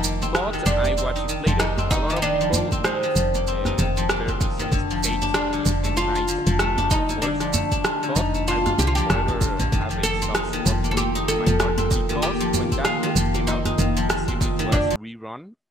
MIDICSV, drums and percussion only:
0, 0, Header, 1, 3, 480
1, 0, Start_track
1, 0, Tempo, 625000
1, 1706, Time_signature, 4, 2, 24, 8
1, 11487, End_track
2, 0, Start_track
2, 0, Title_t, "Djembe"
2, 169, Note_on_c, 9, 63, 62
2, 245, Note_off_c, 9, 63, 0
2, 645, Note_on_c, 9, 63, 64
2, 722, Note_off_c, 9, 63, 0
2, 1129, Note_on_c, 9, 62, 34
2, 1205, Note_off_c, 9, 62, 0
2, 1364, Note_on_c, 9, 62, 45
2, 1364, Note_on_c, 9, 64, 80
2, 1440, Note_off_c, 9, 64, 0
2, 1441, Note_off_c, 9, 62, 0
2, 1603, Note_on_c, 9, 63, 62
2, 1679, Note_off_c, 9, 63, 0
2, 1942, Note_on_c, 9, 64, 88
2, 2019, Note_off_c, 9, 64, 0
2, 2090, Note_on_c, 9, 63, 57
2, 2167, Note_off_c, 9, 63, 0
2, 2569, Note_on_c, 9, 63, 62
2, 2646, Note_off_c, 9, 63, 0
2, 2804, Note_on_c, 9, 64, 85
2, 2881, Note_off_c, 9, 64, 0
2, 2901, Note_on_c, 9, 62, 36
2, 2904, Note_on_c, 9, 63, 81
2, 2978, Note_off_c, 9, 62, 0
2, 2981, Note_off_c, 9, 63, 0
2, 3289, Note_on_c, 9, 63, 55
2, 3366, Note_off_c, 9, 63, 0
2, 3387, Note_on_c, 9, 62, 54
2, 3464, Note_off_c, 9, 62, 0
2, 3525, Note_on_c, 9, 63, 72
2, 3601, Note_off_c, 9, 63, 0
2, 4010, Note_on_c, 9, 63, 64
2, 4087, Note_off_c, 9, 63, 0
2, 4492, Note_on_c, 9, 63, 56
2, 4569, Note_off_c, 9, 63, 0
2, 4970, Note_on_c, 9, 62, 32
2, 5047, Note_off_c, 9, 62, 0
2, 5206, Note_on_c, 9, 64, 87
2, 5211, Note_on_c, 9, 62, 49
2, 5283, Note_off_c, 9, 64, 0
2, 5288, Note_off_c, 9, 62, 0
2, 5450, Note_on_c, 9, 63, 66
2, 5527, Note_off_c, 9, 63, 0
2, 5792, Note_on_c, 9, 64, 88
2, 5869, Note_off_c, 9, 64, 0
2, 5930, Note_on_c, 9, 63, 51
2, 6007, Note_off_c, 9, 63, 0
2, 6411, Note_on_c, 9, 63, 57
2, 6488, Note_off_c, 9, 63, 0
2, 6655, Note_on_c, 9, 64, 77
2, 6732, Note_off_c, 9, 64, 0
2, 6750, Note_on_c, 9, 63, 77
2, 6751, Note_on_c, 9, 62, 34
2, 6827, Note_off_c, 9, 63, 0
2, 6828, Note_off_c, 9, 62, 0
2, 7122, Note_on_c, 9, 63, 57
2, 7199, Note_off_c, 9, 63, 0
2, 7227, Note_on_c, 9, 62, 41
2, 7304, Note_off_c, 9, 62, 0
2, 7374, Note_on_c, 9, 63, 58
2, 7451, Note_off_c, 9, 63, 0
2, 7852, Note_on_c, 9, 63, 59
2, 7928, Note_off_c, 9, 63, 0
2, 8330, Note_on_c, 9, 63, 54
2, 8407, Note_off_c, 9, 63, 0
2, 8808, Note_on_c, 9, 62, 31
2, 8885, Note_off_c, 9, 62, 0
2, 9046, Note_on_c, 9, 64, 81
2, 9051, Note_on_c, 9, 62, 46
2, 9123, Note_off_c, 9, 64, 0
2, 9128, Note_off_c, 9, 62, 0
2, 9295, Note_on_c, 9, 63, 60
2, 9372, Note_off_c, 9, 63, 0
2, 9630, Note_on_c, 9, 64, 76
2, 9707, Note_off_c, 9, 64, 0
2, 9768, Note_on_c, 9, 63, 58
2, 9845, Note_off_c, 9, 63, 0
2, 10249, Note_on_c, 9, 63, 62
2, 10326, Note_off_c, 9, 63, 0
2, 10487, Note_on_c, 9, 64, 72
2, 10563, Note_off_c, 9, 64, 0
2, 10583, Note_on_c, 9, 62, 30
2, 10588, Note_on_c, 9, 63, 70
2, 10660, Note_off_c, 9, 62, 0
2, 10665, Note_off_c, 9, 63, 0
2, 10969, Note_on_c, 9, 63, 59
2, 11046, Note_off_c, 9, 63, 0
2, 11063, Note_on_c, 9, 62, 48
2, 11140, Note_off_c, 9, 62, 0
2, 11203, Note_on_c, 9, 63, 67
2, 11280, Note_off_c, 9, 63, 0
2, 11487, End_track
3, 0, Start_track
3, 0, Title_t, "Drums"
3, 29, Note_on_c, 9, 82, 72
3, 106, Note_off_c, 9, 82, 0
3, 170, Note_on_c, 9, 82, 33
3, 247, Note_off_c, 9, 82, 0
3, 267, Note_on_c, 9, 37, 102
3, 269, Note_on_c, 9, 82, 42
3, 344, Note_off_c, 9, 37, 0
3, 346, Note_off_c, 9, 82, 0
3, 409, Note_on_c, 9, 82, 20
3, 486, Note_off_c, 9, 82, 0
3, 507, Note_on_c, 9, 82, 74
3, 584, Note_off_c, 9, 82, 0
3, 649, Note_on_c, 9, 82, 31
3, 725, Note_off_c, 9, 82, 0
3, 749, Note_on_c, 9, 82, 41
3, 826, Note_off_c, 9, 82, 0
3, 890, Note_on_c, 9, 82, 19
3, 966, Note_off_c, 9, 82, 0
3, 988, Note_on_c, 9, 82, 61
3, 1065, Note_off_c, 9, 82, 0
3, 1130, Note_on_c, 9, 82, 29
3, 1207, Note_off_c, 9, 82, 0
3, 1226, Note_on_c, 9, 37, 91
3, 1227, Note_on_c, 9, 82, 43
3, 1302, Note_off_c, 9, 37, 0
3, 1304, Note_off_c, 9, 82, 0
3, 1370, Note_on_c, 9, 82, 21
3, 1446, Note_off_c, 9, 82, 0
3, 1466, Note_on_c, 9, 36, 104
3, 1468, Note_on_c, 9, 82, 71
3, 1543, Note_off_c, 9, 36, 0
3, 1545, Note_off_c, 9, 82, 0
3, 1609, Note_on_c, 9, 82, 29
3, 1686, Note_off_c, 9, 82, 0
3, 1708, Note_on_c, 9, 82, 40
3, 1784, Note_off_c, 9, 82, 0
3, 1849, Note_on_c, 9, 82, 21
3, 1926, Note_off_c, 9, 82, 0
3, 1947, Note_on_c, 9, 82, 79
3, 2024, Note_off_c, 9, 82, 0
3, 2087, Note_on_c, 9, 36, 54
3, 2087, Note_on_c, 9, 82, 34
3, 2163, Note_off_c, 9, 36, 0
3, 2164, Note_off_c, 9, 82, 0
3, 2184, Note_on_c, 9, 37, 100
3, 2186, Note_on_c, 9, 82, 44
3, 2261, Note_off_c, 9, 37, 0
3, 2263, Note_off_c, 9, 82, 0
3, 2327, Note_on_c, 9, 82, 21
3, 2404, Note_off_c, 9, 82, 0
3, 2427, Note_on_c, 9, 82, 75
3, 2504, Note_off_c, 9, 82, 0
3, 2568, Note_on_c, 9, 82, 33
3, 2645, Note_off_c, 9, 82, 0
3, 2665, Note_on_c, 9, 82, 40
3, 2742, Note_off_c, 9, 82, 0
3, 2806, Note_on_c, 9, 37, 27
3, 2807, Note_on_c, 9, 82, 20
3, 2882, Note_off_c, 9, 37, 0
3, 2884, Note_off_c, 9, 82, 0
3, 2905, Note_on_c, 9, 82, 67
3, 2982, Note_off_c, 9, 82, 0
3, 3048, Note_on_c, 9, 82, 32
3, 3125, Note_off_c, 9, 82, 0
3, 3144, Note_on_c, 9, 37, 97
3, 3146, Note_on_c, 9, 82, 42
3, 3221, Note_off_c, 9, 37, 0
3, 3223, Note_off_c, 9, 82, 0
3, 3286, Note_on_c, 9, 36, 59
3, 3286, Note_on_c, 9, 82, 22
3, 3362, Note_off_c, 9, 36, 0
3, 3363, Note_off_c, 9, 82, 0
3, 3384, Note_on_c, 9, 36, 103
3, 3385, Note_on_c, 9, 82, 73
3, 3461, Note_off_c, 9, 36, 0
3, 3462, Note_off_c, 9, 82, 0
3, 3526, Note_on_c, 9, 82, 31
3, 3603, Note_off_c, 9, 82, 0
3, 3624, Note_on_c, 9, 36, 100
3, 3625, Note_on_c, 9, 82, 42
3, 3701, Note_off_c, 9, 36, 0
3, 3702, Note_off_c, 9, 82, 0
3, 3767, Note_on_c, 9, 82, 21
3, 3844, Note_off_c, 9, 82, 0
3, 3866, Note_on_c, 9, 82, 75
3, 3943, Note_off_c, 9, 82, 0
3, 4007, Note_on_c, 9, 82, 36
3, 4083, Note_off_c, 9, 82, 0
3, 4103, Note_on_c, 9, 37, 99
3, 4104, Note_on_c, 9, 82, 41
3, 4179, Note_off_c, 9, 37, 0
3, 4181, Note_off_c, 9, 82, 0
3, 4247, Note_on_c, 9, 82, 22
3, 4324, Note_off_c, 9, 82, 0
3, 4344, Note_on_c, 9, 82, 80
3, 4421, Note_off_c, 9, 82, 0
3, 4486, Note_on_c, 9, 82, 35
3, 4563, Note_off_c, 9, 82, 0
3, 4584, Note_on_c, 9, 82, 45
3, 4661, Note_off_c, 9, 82, 0
3, 4725, Note_on_c, 9, 82, 20
3, 4802, Note_off_c, 9, 82, 0
3, 4824, Note_on_c, 9, 82, 66
3, 4901, Note_off_c, 9, 82, 0
3, 4966, Note_on_c, 9, 82, 32
3, 5043, Note_off_c, 9, 82, 0
3, 5063, Note_on_c, 9, 37, 94
3, 5065, Note_on_c, 9, 82, 45
3, 5140, Note_off_c, 9, 37, 0
3, 5142, Note_off_c, 9, 82, 0
3, 5207, Note_on_c, 9, 82, 23
3, 5284, Note_off_c, 9, 82, 0
3, 5305, Note_on_c, 9, 36, 100
3, 5306, Note_on_c, 9, 82, 78
3, 5382, Note_off_c, 9, 36, 0
3, 5382, Note_off_c, 9, 82, 0
3, 5447, Note_on_c, 9, 82, 35
3, 5524, Note_off_c, 9, 82, 0
3, 5546, Note_on_c, 9, 82, 39
3, 5623, Note_off_c, 9, 82, 0
3, 5686, Note_on_c, 9, 37, 28
3, 5688, Note_on_c, 9, 82, 21
3, 5763, Note_off_c, 9, 37, 0
3, 5764, Note_off_c, 9, 82, 0
3, 5786, Note_on_c, 9, 82, 75
3, 5863, Note_off_c, 9, 82, 0
3, 5927, Note_on_c, 9, 36, 62
3, 5928, Note_on_c, 9, 82, 35
3, 6004, Note_off_c, 9, 36, 0
3, 6005, Note_off_c, 9, 82, 0
3, 6025, Note_on_c, 9, 37, 97
3, 6027, Note_on_c, 9, 82, 43
3, 6102, Note_off_c, 9, 37, 0
3, 6104, Note_off_c, 9, 82, 0
3, 6169, Note_on_c, 9, 82, 22
3, 6245, Note_off_c, 9, 82, 0
3, 6267, Note_on_c, 9, 82, 76
3, 6344, Note_off_c, 9, 82, 0
3, 6409, Note_on_c, 9, 82, 32
3, 6486, Note_off_c, 9, 82, 0
3, 6510, Note_on_c, 9, 82, 43
3, 6587, Note_off_c, 9, 82, 0
3, 6651, Note_on_c, 9, 37, 27
3, 6652, Note_on_c, 9, 82, 21
3, 6727, Note_off_c, 9, 37, 0
3, 6729, Note_off_c, 9, 82, 0
3, 6752, Note_on_c, 9, 82, 68
3, 6829, Note_off_c, 9, 82, 0
3, 6893, Note_on_c, 9, 82, 32
3, 6969, Note_off_c, 9, 82, 0
3, 6988, Note_on_c, 9, 37, 92
3, 6989, Note_on_c, 9, 82, 42
3, 7065, Note_off_c, 9, 37, 0
3, 7066, Note_off_c, 9, 82, 0
3, 7129, Note_on_c, 9, 36, 60
3, 7131, Note_on_c, 9, 82, 22
3, 7205, Note_off_c, 9, 36, 0
3, 7207, Note_off_c, 9, 82, 0
3, 7227, Note_on_c, 9, 36, 109
3, 7229, Note_on_c, 9, 82, 76
3, 7304, Note_off_c, 9, 36, 0
3, 7306, Note_off_c, 9, 82, 0
3, 7371, Note_on_c, 9, 82, 34
3, 7448, Note_off_c, 9, 82, 0
3, 7467, Note_on_c, 9, 36, 100
3, 7471, Note_on_c, 9, 82, 38
3, 7544, Note_off_c, 9, 36, 0
3, 7548, Note_off_c, 9, 82, 0
3, 7610, Note_on_c, 9, 82, 20
3, 7687, Note_off_c, 9, 82, 0
3, 7708, Note_on_c, 9, 82, 72
3, 7785, Note_off_c, 9, 82, 0
3, 7849, Note_on_c, 9, 82, 34
3, 7926, Note_off_c, 9, 82, 0
3, 7947, Note_on_c, 9, 37, 93
3, 7948, Note_on_c, 9, 82, 45
3, 8023, Note_off_c, 9, 37, 0
3, 8025, Note_off_c, 9, 82, 0
3, 8090, Note_on_c, 9, 82, 19
3, 8167, Note_off_c, 9, 82, 0
3, 8189, Note_on_c, 9, 82, 77
3, 8265, Note_off_c, 9, 82, 0
3, 8329, Note_on_c, 9, 82, 31
3, 8406, Note_off_c, 9, 82, 0
3, 8428, Note_on_c, 9, 82, 43
3, 8505, Note_off_c, 9, 82, 0
3, 8570, Note_on_c, 9, 82, 21
3, 8646, Note_off_c, 9, 82, 0
3, 8668, Note_on_c, 9, 82, 66
3, 8745, Note_off_c, 9, 82, 0
3, 8810, Note_on_c, 9, 82, 30
3, 8887, Note_off_c, 9, 82, 0
3, 8907, Note_on_c, 9, 37, 91
3, 8909, Note_on_c, 9, 82, 39
3, 8984, Note_off_c, 9, 37, 0
3, 8986, Note_off_c, 9, 82, 0
3, 9051, Note_on_c, 9, 82, 21
3, 9127, Note_off_c, 9, 82, 0
3, 9146, Note_on_c, 9, 36, 104
3, 9148, Note_on_c, 9, 82, 73
3, 9223, Note_off_c, 9, 36, 0
3, 9224, Note_off_c, 9, 82, 0
3, 9288, Note_on_c, 9, 82, 34
3, 9365, Note_off_c, 9, 82, 0
3, 9389, Note_on_c, 9, 82, 38
3, 9466, Note_off_c, 9, 82, 0
3, 9530, Note_on_c, 9, 82, 20
3, 9607, Note_off_c, 9, 82, 0
3, 9628, Note_on_c, 9, 82, 72
3, 9705, Note_off_c, 9, 82, 0
3, 9767, Note_on_c, 9, 36, 53
3, 9771, Note_on_c, 9, 82, 34
3, 9844, Note_off_c, 9, 36, 0
3, 9848, Note_off_c, 9, 82, 0
3, 9866, Note_on_c, 9, 37, 91
3, 9868, Note_on_c, 9, 82, 39
3, 9943, Note_off_c, 9, 37, 0
3, 9945, Note_off_c, 9, 82, 0
3, 10010, Note_on_c, 9, 82, 19
3, 10086, Note_off_c, 9, 82, 0
3, 10109, Note_on_c, 9, 82, 75
3, 10186, Note_off_c, 9, 82, 0
3, 10249, Note_on_c, 9, 82, 31
3, 10326, Note_off_c, 9, 82, 0
3, 10347, Note_on_c, 9, 82, 43
3, 10424, Note_off_c, 9, 82, 0
3, 10488, Note_on_c, 9, 37, 27
3, 10490, Note_on_c, 9, 82, 19
3, 10565, Note_off_c, 9, 37, 0
3, 10567, Note_off_c, 9, 82, 0
3, 10588, Note_on_c, 9, 82, 60
3, 10665, Note_off_c, 9, 82, 0
3, 10730, Note_on_c, 9, 82, 32
3, 10806, Note_off_c, 9, 82, 0
3, 10828, Note_on_c, 9, 37, 90
3, 10830, Note_on_c, 9, 82, 42
3, 10905, Note_off_c, 9, 37, 0
3, 10907, Note_off_c, 9, 82, 0
3, 10966, Note_on_c, 9, 36, 57
3, 10970, Note_on_c, 9, 82, 22
3, 11043, Note_off_c, 9, 36, 0
3, 11047, Note_off_c, 9, 82, 0
3, 11066, Note_on_c, 9, 36, 96
3, 11070, Note_on_c, 9, 82, 74
3, 11142, Note_off_c, 9, 36, 0
3, 11147, Note_off_c, 9, 82, 0
3, 11210, Note_on_c, 9, 82, 30
3, 11286, Note_off_c, 9, 82, 0
3, 11306, Note_on_c, 9, 36, 100
3, 11308, Note_on_c, 9, 82, 38
3, 11383, Note_off_c, 9, 36, 0
3, 11385, Note_off_c, 9, 82, 0
3, 11450, Note_on_c, 9, 82, 20
3, 11487, Note_off_c, 9, 82, 0
3, 11487, End_track
0, 0, End_of_file